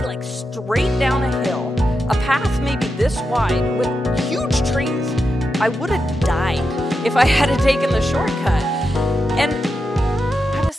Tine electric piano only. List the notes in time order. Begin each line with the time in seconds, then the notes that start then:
Already playing: B2 B3 A4 C#5 D#5
0.77 B2 B3 A4 C#5 D#5
1.32 B2 B3 A4 C#5 D#5
3.50 B2 B3 A4 C#5 D#5
4.04 B2 B3 A4 C#5 D#5
4.52 B2 B3 A4 C#5 F5
4.60 F#5
6.22 E3 B3 F#4 G#4 C#5
6.77 E3 B3 F#4 G#4 B4
7.24 E3 B3 F#4 G#4 C#5
7.93 E3 B3 F#4 G#4 C#5
8.95 G#3 B3 D#4 F#4 A#4